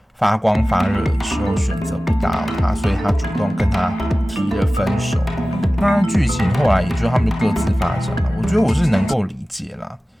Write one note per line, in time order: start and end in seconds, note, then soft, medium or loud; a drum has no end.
0.55 0.69 A3 medium
0.55 kick loud
0.55 high conga medium
0.70 0.79 A3 medium
0.80 muted conga soft
0.80 djembe slap medium
0.80 high conga medium
0.94 1.05 E4 medium
0.94 djembe tone medium
1.06 1.19 A3 medium
1.06 kick loud
1.20 djembe slap medium
1.20 muted conga soft
1.31 1.46 D4 medium
1.31 high conga loud
1.31 djembe tone medium
1.45 1.56 A4 medium
1.45 low conga medium
1.56 kick loud
1.56 muted conga medium
1.56 low conga medium
1.71 1.81 E3 loud
1.71 high conga medium
1.81 1.90 C4 medium
1.81 djembe tone medium
2.07 2.21 A3 medium
2.07 kick loud
2.07 muted conga soft
2.07 high conga medium
2.23 2.32 A3 medium
2.23 djembe tone medium
2.33 djembe slap medium
2.48 2.57 E4 medium
2.48 djembe slap medium
2.48 muted conga medium
2.58 2.72 A3 medium
2.58 kick loud
2.58 high conga medium
2.73 djembe tone medium
2.84 2.98 D4 loud
2.84 kick medium
2.84 djembe slap medium
2.84 muted conga soft
2.84 high conga loud
2.99 3.09 A4 medium
3.09 kick loud
3.09 djembe tone loud
3.24 3.34 E3 medium
3.24 djembe slap medium
3.24 muted conga soft
3.34 3.43 C4 medium
3.34 high conga loud
3.50 low conga medium
3.59 3.74 A3 loud
3.59 kick loud
3.59 muted conga soft
3.59 djembe tone medium
3.74 3.85 A3 medium
3.74 djembe slap loud
4.00 4.10 E4 medium
4.00 djembe tone medium
4.11 4.24 A3 medium
4.11 kick loud
4.11 muted conga soft
4.11 high conga medium
4.11 low conga medium
4.36 4.51 D4 medium
4.36 low conga loud
4.51 4.61 A4 medium
4.51 muted conga soft
4.51 djembe tone medium
4.62 kick loud
4.62 high conga medium
4.77 4.87 B2 loud
4.87 4.95 G3 medium
4.87 muted conga soft
4.87 djembe slap medium
4.87 djembe tone medium
4.87 high conga medium
5.13 5.26 E3 loud
5.13 kick loud
5.27 5.37 E3 medium
5.27 djembe slap medium
5.27 muted conga soft
5.37 djembe tone medium
5.37 high conga loud
5.53 5.62 B3 medium
5.53 low conga medium
5.63 5.77 E3 medium
5.63 kick loud
5.63 muted conga soft
5.63 low conga medium
5.78 djembe tone medium
5.78 high conga medium
5.88 6.03 A3 loud
6.04 6.14 E4 medium
6.14 kick loud
6.14 muted conga soft
6.14 high conga medium
6.29 6.39 B2 loud
6.29 djembe tone medium
6.39 6.48 G3 medium
6.39 djembe slap medium
6.54 djembe slap medium
6.54 muted conga medium
6.65 6.79 E3 loud
6.65 kick loud
6.65 high conga medium
6.65 djembe tone loud
6.80 6.90 E3 medium
6.90 kick medium
6.90 muted conga soft
6.90 djembe slap medium
6.90 high conga medium
7.06 7.15 B3 medium
7.16 7.29 E3 medium
7.16 kick loud
7.16 djembe tone medium
7.31 muted conga soft
7.31 djembe slap medium
7.41 7.56 A3 medium
7.41 high conga loud
7.56 7.66 E4 medium
7.56 djembe tone loud
7.56 low conga medium
7.67 kick loud
7.67 muted conga soft
7.82 7.92 B2 loud
7.82 djembe slap loud
7.92 8.00 G3 medium
8.08 djembe tone medium
8.17 8.31 E3 medium
8.17 kick loud
8.17 muted conga soft
8.17 high conga medium
8.17 low conga medium
8.33 8.42 E3 medium
8.44 djembe tone medium
8.44 low conga loud
8.58 8.67 B3 medium
8.58 muted conga soft
8.69 8.82 A3 loud
8.69 kick loud
8.69 high conga soft
8.69 cabasa medium
8.84 8.93 A3 medium
8.84 cabasa soft
8.94 djembe slap medium
8.94 muted conga soft
8.94 high conga medium
9.09 9.14 E4 medium
9.09 djembe tone medium
9.09 cabasa medium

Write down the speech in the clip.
发光发热的时候选择不打扰他，所以他主动跟他提了分手。那剧情后来也就他们就各自发展了，我觉得我是能够理解啦。